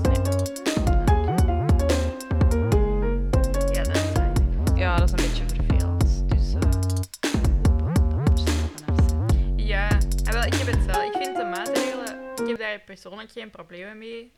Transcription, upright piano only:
0.05 0.21 C4 medium
0.05 0.21 C5 medium
0.25 0.64 C#4 medium
0.25 0.64 C#5 medium
0.66 0.83 D#4 medium
0.66 0.82 D#5 medium
0.87 1.03 F4 medium
0.87 1.02 F5 medium
1.08 1.24 G#4 medium
1.08 1.23 G#5 loud
1.28 1.44 F#4 medium
1.28 1.44 F#5 medium
1.48 1.78 F4 medium
1.48 1.77 F5 medium
1.79 1.88 C#4 medium
1.79 1.87 C#5 medium
1.90 2.48 C4 medium
1.90 2.48 C5 medium
2.51 2.67 A#3 medium
2.51 2.67 A#4 medium
2.71 3.01 G#3 medium
2.71 3.01 G#4 loud
3.02 3.11 A#3 medium
3.02 3.10 A#4 medium
3.33 3.49 C4 medium
3.33 3.49 C5 medium
3.54 3.93 C#4 medium
3.54 3.93 C#5 medium
3.95 4.11 D#4 medium
3.95 4.11 D#5 medium
4.16 4.32 F4 medium
4.16 4.31 F5 medium
10.94 11.10 G#4 medium
10.94 11.09 G#5 loud
11.15 11.31 F#4 medium
11.15 11.30 F#5 medium
11.35 11.64 F4 medium
11.35 11.64 F5 medium
11.66 11.74 C#4 medium
11.66 11.74 C#5 medium
11.76 12.34 C4 medium
11.76 12.34 C5 medium
12.38 12.54 A#3 medium
12.38 12.54 A#4 medium

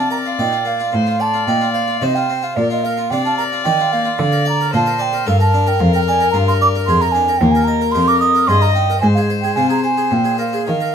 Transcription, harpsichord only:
0.00 0.35 C3 soft
0.00 0.13 F4 soft
0.11 0.26 A#4 soft
0.25 0.40 F4 soft
0.39 0.89 A#2 soft
0.39 0.53 D#4 soft
0.53 0.67 F4 soft
0.65 0.80 A#3 soft
0.80 0.93 F4 soft
0.92 1.43 A2 soft
1.07 1.21 F4 soft
1.20 1.35 C5 soft
1.34 1.48 F4 soft
1.48 1.98 A#2 soft
1.48 1.62 D#4 soft
1.61 1.75 F4 soft
1.74 1.89 C5 soft
1.88 2.02 F4 soft
2.01 2.53 C3 soft
2.01 2.15 D#4 soft
2.16 2.30 F4 soft
2.30 2.44 C4 soft
2.43 2.57 F4 soft
2.57 3.08 A#2 soft
2.70 2.85 F4 soft
2.85 2.99 A#4 soft
2.97 3.12 F4 soft
3.12 3.62 C3 soft
3.12 3.26 D4 soft
3.25 3.39 F4 soft
3.39 3.53 A#4 soft
3.52 3.66 F4 soft
3.65 4.16 D#3 soft
3.65 3.79 D#4 soft
3.80 3.94 F4 soft
3.93 4.07 A#3 soft
4.05 4.19 F4 soft
4.18 4.69 D3 soft
4.32 4.47 A#4 soft
4.45 4.60 D5 soft
4.61 4.75 A#4 soft
4.73 5.23 A#2 medium
4.73 4.88 F4 soft
4.86 5.01 A#4 soft
4.99 5.14 D5 soft
5.13 5.28 A#4 soft
5.26 5.76 G2 soft
5.26 5.41 A4 soft
5.40 5.55 A#4 soft
5.54 5.68 D4 soft
5.67 5.80 A#4 soft
5.79 6.29 F2 soft
5.93 6.08 A#4 soft
6.08 6.22 D5 soft
6.20 6.34 A#4 medium
6.34 6.83 G2 soft
6.34 6.48 F4 soft
6.48 6.62 A#4 soft
6.61 6.75 D5 soft
6.75 6.89 A#4 soft
6.88 7.37 F2 soft
6.88 7.01 G#4 soft
7.02 7.15 A#4 soft
7.15 7.28 D4 soft
7.28 7.41 A#4 soft
7.42 7.91 D#2 soft
7.55 7.69 A#4 soft
7.67 7.82 D#5 soft
7.81 7.95 A#4 soft
7.95 8.45 F2 medium
7.95 8.09 G4 soft
8.08 8.22 A#4 soft
8.21 8.35 D#5 soft
8.35 8.49 A#4 soft
8.49 8.99 G2 soft
8.49 8.62 G#4 soft
8.61 8.76 A#4 soft
8.75 8.90 D#4 soft
8.90 9.03 A#4 soft
9.03 9.53 G#2 soft
9.17 9.31 G#4 soft
9.30 9.44 C5 soft
9.44 9.58 G#4 soft
9.56 10.08 C3 medium
9.56 9.71 F4 soft
9.70 9.84 G#4 soft
9.84 9.98 C5 soft
9.97 10.12 G#4 soft
10.11 10.64 A#2 soft
10.24 10.40 G#4 soft
10.38 10.54 A#4 soft
10.53 10.68 G#4 soft
10.67 10.94 D#3 soft
10.81 10.94 A#4 soft

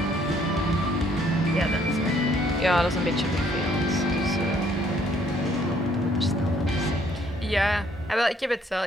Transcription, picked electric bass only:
0.14 0.26 G1 medium
0.30 0.52 G1 medium
0.57 0.70 G1 medium
0.73 0.96 G1 medium
1.01 1.14 G1 medium
1.18 1.40 G1 medium
1.46 1.58 C2 medium
1.61 1.84 D2 medium
1.90 2.02 D2 medium
2.06 2.28 D2 medium
2.33 2.46 D2 medium
2.49 2.72 D2 medium
2.78 2.91 D2 medium
2.92 3.16 D2 medium
3.22 3.35 F#1 medium
3.38 6.58 G1 medium
6.69 6.84 G1 medium

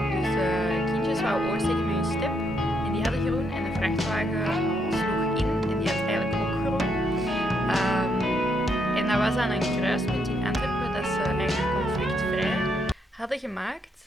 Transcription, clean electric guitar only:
0.00 3.03 E3 medium
0.00 0.23 A3 medium
0.00 0.70 C#4 medium
0.24 1.17 A3 medium
0.70 2.10 C#4 medium
1.17 3.98 A3 medium
1.64 2.57 G#4 medium
2.11 3.52 C#4 medium
2.58 4.02 G#4 medium
3.05 6.80 E3 medium
3.52 4.44 C#4 medium
3.99 4.92 A3 medium
4.46 5.85 C#4 medium
4.93 6.80 A3 medium
5.86 6.90 C#4 medium
6.33 6.89 G#4 medium
6.80 7.73 A3 medium
7.27 8.19 D#4 medium
7.73 8.67 A3 medium
8.21 9.60 D#4 medium
8.67 11.49 A3 medium
9.14 10.08 F#4 medium
9.61 10.64 D#4 medium
10.08 12.89 F#4 medium
10.55 12.92 F#3 medium
11.02 12.92 C#4 medium
11.49 12.42 A3 medium
12.42 12.92 A3 medium

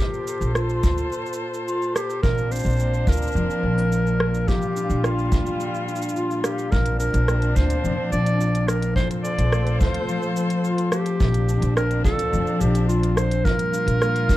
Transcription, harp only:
2.23 4.46 A#2 medium
2.51 3.63 C4 medium
2.79 4.19 A#3 medium
3.07 3.91 F4 medium
3.35 7.84 F3 medium
3.63 6.63 C4 medium
3.91 5.31 F4 medium
4.19 5.03 A#3 medium
4.47 6.70 A#2 medium
4.75 5.87 D4 medium
5.03 6.44 A#3 medium
5.31 6.15 F4 medium
5.60 6.77 G3 medium
5.88 6.99 D4 medium
6.16 7.56 F4 medium
6.44 11.91 A#3 medium
6.72 8.95 A#2 medium
7.00 8.11 D4 medium
7.28 8.68 C4 medium
7.56 8.39 F4 medium
7.84 10.08 F3 medium
8.12 10.92 D4 medium
8.40 9.80 F4 medium
8.68 9.24 C4 medium
8.96 11.19 A#2 medium
9.24 10.36 C4 medium
9.52 10.91 A3 medium
9.80 10.63 F4 medium
10.08 12.32 F3 medium
10.36 11.75 C4 medium
10.64 12.03 F4 medium
10.92 13.51 A3 medium
11.20 13.43 A#2 medium
11.48 12.60 D4 medium
11.76 13.16 C4 medium
12.04 12.88 F4 medium
12.32 14.36 F3 medium
12.60 13.72 D4 medium
12.88 14.28 F4 medium
13.16 14.36 C4 medium
13.45 14.36 A#2 medium
13.72 14.36 D4 medium
14.01 14.36 A#3 medium
14.29 14.36 F4 medium

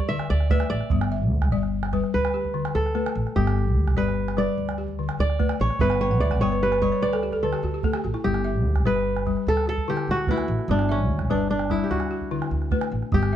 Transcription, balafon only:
0.00 0.51 G4 medium
0.10 0.51 D3 medium
0.51 0.92 A3 medium
0.51 1.12 B4 medium
0.92 1.32 G3 medium
1.12 1.73 E5 medium
1.52 1.92 G3 medium
1.52 2.14 D5 medium
1.93 2.14 G3 medium
1.93 2.34 B4 medium
2.34 2.95 G4 medium
2.54 2.95 D3 medium
2.95 3.36 A3 medium
2.95 3.56 B4 medium
3.36 3.77 G3 medium
3.97 4.36 G3 medium
3.97 4.58 D5 medium
4.37 4.58 G3 medium
4.37 4.78 B4 medium
4.78 5.40 G4 medium
4.99 5.40 D3 medium
5.39 5.80 A3 medium
5.39 6.01 B4 medium
5.81 6.21 G3 medium
5.81 6.00 E5 medium
5.91 6.10 F#5 medium
6.01 6.20 G5 medium
6.11 6.30 F#5 medium
6.21 6.40 E5 medium
6.32 6.51 F#5 medium
6.42 6.81 G3 medium
6.42 6.61 G5 medium
6.52 6.71 B4 medium
6.62 6.81 G4 medium
6.73 6.91 B4 medium
6.82 7.03 G3 medium
6.82 7.01 D5 medium
6.92 7.11 C#5 medium
7.02 7.22 B4 medium
7.13 7.32 A4 medium
7.23 7.42 G4 medium
7.33 7.52 A4 medium
7.43 7.84 D3 medium
7.43 7.62 B4 medium
7.54 7.73 G4 medium
7.64 7.83 F#4 medium
7.74 7.93 G4 medium
7.84 8.25 A3 medium
7.84 8.03 A4 medium
7.94 8.13 G4 medium
8.04 8.23 F#4 medium
8.14 8.33 E4 medium
8.24 8.65 G3 medium
8.44 9.06 E5 medium
8.85 9.26 G3 medium
8.85 9.47 B4 medium
9.27 9.47 G3 medium
9.67 10.28 F#4 medium
9.88 10.28 D3 medium
9.88 10.49 E4 medium
10.28 10.69 A3 medium
10.28 10.89 B4 medium
10.69 11.10 G3 medium
10.89 11.50 E5 medium
11.30 11.69 G3 medium
11.30 11.91 B4 medium
11.70 11.91 G3 medium
12.11 12.72 F#4 medium
12.31 12.72 D3 medium
12.31 12.92 E4 medium
12.72 13.12 A3 medium
12.72 13.33 B4 medium
13.12 13.35 G3 medium

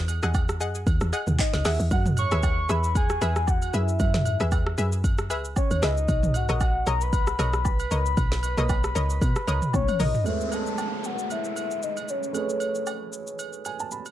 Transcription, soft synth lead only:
1.40 1.64 D#5 loud
1.67 1.78 E5 medium
1.93 2.04 F#5 loud
2.19 2.72 C#6 loud
2.71 2.96 B5 loud
2.97 3.21 G#5 loud
3.23 3.51 G#5 medium
3.49 3.77 F#5 loud
3.75 4.53 E5 medium
5.58 5.81 C#5 loud
5.84 6.37 D#5 loud
6.36 6.87 F#5 loud
6.88 7.04 A#5 loud
7.02 9.74 B5 loud
9.75 9.99 C#5 medium
10.01 10.25 D#5 loud
10.53 11.07 A5 loud
11.06 11.31 F#5 loud
11.32 11.55 E5 medium
11.58 11.81 E5 medium
11.84 12.02 D#5 medium
12.03 12.11 D#5 medium
12.10 12.87 C#5 medium

